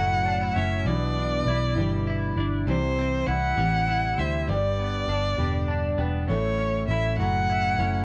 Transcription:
0.00 0.52 F#1 medium
0.00 0.56 A2 medium
0.00 0.86 A2 medium
0.00 0.56 F#3 medium
0.00 0.56 A3 medium
0.00 0.55 C#4 medium
0.00 0.25 E4 medium
0.00 0.55 E4 medium
0.00 0.51 F#5 loud
0.26 0.41 D4 medium
0.41 0.92 E4 medium
0.51 0.86 E4 medium
0.51 0.88 E5 medium
0.51 0.56 F#5 medium
0.56 0.84 F#1 medium
0.56 0.87 A3 soft
0.56 0.86 C#4 medium
0.85 1.42 B1 loud
0.85 1.46 B2 medium
0.85 1.46 E3 medium
0.85 1.46 G3 medium
0.85 1.47 D4 medium
0.85 1.48 E4 medium
0.85 2.37 D5 loud
1.17 2.36 D4 soft
1.46 1.74 B1 medium
1.46 1.76 E3 soft
1.46 1.75 G3 medium
1.46 1.75 D4 medium
1.46 1.74 E4 medium
1.76 2.33 G1 medium
1.76 2.37 B2 medium
1.76 2.41 E3 medium
1.76 2.38 G3 medium
1.76 2.36 D4 medium
1.76 2.36 E4 medium
2.07 2.73 E4 medium
2.36 2.65 G1 medium
2.36 2.67 G3 soft
2.36 2.67 D4 medium
2.36 2.67 E4 medium
2.67 3.24 C2 loud
2.67 3.27 C3 medium
2.67 3.25 E3 medium
2.67 3.27 G3 medium
2.67 3.26 E4 medium
2.67 3.28 G4 medium
2.67 3.28 C5 medium
2.99 4.17 C4 medium
3.26 3.56 C2 medium
3.26 3.57 E3 medium
3.26 3.56 G3 medium
3.26 3.56 E4 medium
3.26 3.55 G4 medium
3.26 4.20 F#5 loud
3.56 4.14 A1 medium
3.56 4.18 C3 medium
3.56 4.18 E3 medium
3.56 4.19 G3 medium
3.56 4.17 E4 medium
3.56 4.17 G4 medium
3.88 4.54 E4 medium
4.18 4.46 D2 medium
4.18 4.47 G3 medium
4.18 4.54 C4 medium
4.18 4.48 E4 medium
4.18 4.48 G4 medium
4.18 4.51 E5 medium
4.48 5.05 G1 medium
4.48 5.08 G2 medium
4.48 5.08 D3 medium
4.48 5.07 G3 medium
4.48 5.07 B3 medium
4.48 5.08 D4 medium
4.48 5.09 G4 medium
4.48 5.99 D5 medium
4.79 5.97 B3 medium
5.07 5.36 G1 medium
5.07 5.38 G3 medium
5.07 5.37 B3 medium
5.07 5.37 D4 medium
5.07 5.36 G4 medium
5.38 5.95 E1 medium
5.38 5.99 G2 medium
5.38 5.99 D3 medium
5.38 5.99 G3 medium
5.38 5.98 B3 medium
5.38 5.97 D4 medium
5.38 5.97 G4 medium
5.68 6.34 D4 medium
5.98 6.27 E1 medium
5.98 6.29 G3 soft
5.98 6.29 B3 medium
5.98 6.29 D4 medium
5.98 6.28 G4 medium
6.29 6.85 A1 loud
6.29 6.89 A2 medium
6.29 6.87 F#3 medium
6.29 6.88 A3 medium
6.29 6.88 C#4 medium
6.29 6.90 E4 medium
6.29 6.85 C#5 loud
6.58 7.79 C#4 soft
6.88 7.17 A1 loud
6.88 7.19 F#3 medium
6.88 7.18 A3 medium
6.88 7.18 C#4 medium
6.88 7.17 E4 medium
6.88 7.16 E5 medium
7.18 7.75 F#1 medium
7.18 7.80 A2 soft
7.18 7.80 F#3 medium
7.18 7.79 A3 medium
7.18 7.78 C#4 medium
7.18 7.78 E4 medium
7.18 8.04 F#5 loud
7.50 8.04 E4 medium
7.78 8.04 F#1 medium
7.78 8.04 A3 soft
7.78 8.04 C#4 medium
7.78 8.04 E4 medium

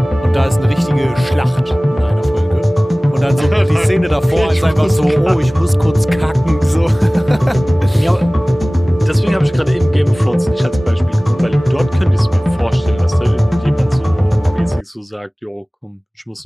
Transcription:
0.00 2.20 D2 medium
0.00 14.81 F3 medium
0.00 14.81 D4 medium
0.00 14.81 A4 medium
0.00 14.81 D5 medium
0.11 0.18 D2 medium
0.24 0.35 F2 medium
0.37 0.45 F2 medium
0.51 0.58 A2 medium
0.64 0.71 A2 medium
0.77 0.84 F3 medium
0.90 0.98 D3 loud
1.04 1.11 C3 medium
1.17 1.24 C3 medium
1.30 1.41 F2 medium
1.44 1.54 C3 medium
1.57 1.61 C3 loud
1.70 1.74 D2 loud
1.84 1.91 D3 medium
1.97 2.08 D2 loud
2.10 2.21 A2 medium
2.23 10.70 D2 medium
2.23 2.31 D2 medium
2.23 cabasa medium
2.37 2.47 F2 medium
2.37 cabasa soft
2.50 2.57 F2 medium
2.63 2.70 A2 medium
2.63 cabasa medium
2.76 2.84 A2 medium
2.76 cabasa medium
2.76 low woodblock soft
2.90 2.97 F3 medium
2.90 cabasa soft
3.03 3.10 D3 loud
3.16 3.24 C3 medium
3.16 cabasa medium
3.30 3.37 C3 medium
3.30 cabasa medium
3.43 3.54 F2 medium
3.43 cabasa soft
3.56 3.67 G2 medium
3.70 3.77 A2 medium
3.70 cabasa soft
3.70 low woodblock soft
3.83 3.90 A2 medium
3.83 cabasa medium
3.96 4.07 F3 medium
4.09 4.14 D2 loud
4.23 4.30 C3 medium
4.23 cabasa soft
4.36 4.43 D2 medium
4.36 cabasa medium
4.49 4.60 F2 medium
4.49 cabasa soft
4.62 4.69 F2 medium
4.62 low woodblock soft
4.76 4.83 A2 medium
4.76 cabasa medium
4.89 4.96 A2 medium
4.89 cabasa medium
5.02 5.09 F3 medium
5.02 cabasa soft
5.16 5.23 D3 loud
5.29 5.36 C3 medium
5.29 cabasa medium
5.42 5.49 C3 medium
5.42 cabasa medium
5.55 5.66 F2 medium
5.55 cabasa soft
5.55 low woodblock soft
5.69 5.79 G2 medium
5.82 5.89 A2 medium
5.82 cabasa medium
5.95 6.02 A2 medium
5.95 cabasa medium
6.08 6.19 F3 medium
6.21 6.26 D2 loud
6.35 6.42 C3 medium
6.35 cabasa medium
6.48 6.55 D2 medium
6.48 cabasa medium
6.48 low woodblock soft
6.61 6.72 F2 medium
6.61 cabasa soft
6.75 6.82 F2 medium
6.88 6.95 A2 medium
6.88 cabasa medium
7.01 7.08 A2 medium
7.01 cabasa medium
7.14 7.22 F3 medium
7.14 cabasa soft
7.28 7.35 D3 loud
7.41 7.48 C3 medium
7.41 cabasa medium
7.41 low woodblock soft
7.54 7.62 C3 medium
7.54 cabasa medium
7.67 7.79 F2 medium
7.67 cabasa soft
7.81 7.92 G2 medium
7.94 8.01 A2 medium
7.94 cabasa medium
8.07 8.15 A2 medium
8.07 cabasa medium
8.21 8.32 F3 medium
8.34 8.38 D2 loud
8.34 low woodblock soft
8.47 8.54 C3 medium
8.47 cabasa medium
8.61 8.68 D2 medium
8.61 cabasa medium
8.74 8.85 F2 medium
8.74 cabasa soft
8.87 8.94 F2 medium
9.00 9.08 A2 medium
9.00 cabasa medium
9.14 9.21 A2 medium
9.14 cabasa medium
9.27 9.34 F3 medium
9.27 cabasa soft
9.27 low woodblock soft
9.40 9.47 D3 loud
9.53 9.61 C3 medium
9.53 cabasa medium
9.67 9.74 C3 medium
9.67 cabasa medium
9.80 9.91 F2 medium
9.80 cabasa soft
9.93 10.04 G2 medium
10.07 10.14 A2 medium
10.07 cabasa medium
10.20 10.27 A2 medium
10.20 cabasa medium
10.20 low woodblock soft
10.33 10.44 F3 medium
10.46 10.51 D2 loud
10.59 10.67 C3 medium
10.59 cabasa medium
10.73 10.80 D2 medium
10.73 14.81 D2 medium
10.73 cabasa medium
10.86 10.97 F2 medium
10.86 cabasa soft
10.99 11.07 F2 medium
11.13 11.20 A2 medium
11.13 cabasa medium
11.26 11.33 A2 medium
11.26 cabasa medium
11.26 low woodblock soft
11.39 11.46 F3 medium
11.39 cabasa soft
11.52 11.60 D3 loud
11.66 11.73 C3 medium
11.66 cabasa medium
11.79 11.86 C3 medium
11.79 cabasa medium
11.92 12.03 F2 medium
11.92 cabasa soft
12.06 12.16 G2 medium
12.19 12.26 A2 medium
12.19 cabasa medium
12.19 low woodblock soft
12.32 12.36 F2 loud
12.32 cabasa medium
12.45 12.56 F3 medium
12.59 12.63 D2 loud
12.72 12.79 C3 medium
12.72 cabasa soft
12.85 12.92 D2 medium
12.85 cabasa medium
12.99 13.09 F2 medium
12.99 cabasa soft
13.12 13.19 F2 medium
13.12 low woodblock soft
13.25 13.32 A2 medium
13.25 cabasa medium
13.38 13.46 A2 medium
13.38 cabasa medium
13.51 13.59 F3 medium
13.51 cabasa soft
13.65 13.72 D3 loud
13.78 13.85 C3 medium
13.78 cabasa soft
13.91 13.99 C3 medium
13.91 cabasa medium
14.04 14.16 F2 medium
14.04 cabasa soft
14.04 low woodblock soft
14.18 14.29 G2 medium
14.31 14.38 A2 medium
14.31 cabasa medium
14.44 14.49 F2 loud
14.44 cabasa medium
14.58 14.69 F3 medium
14.71 14.75 D2 loud

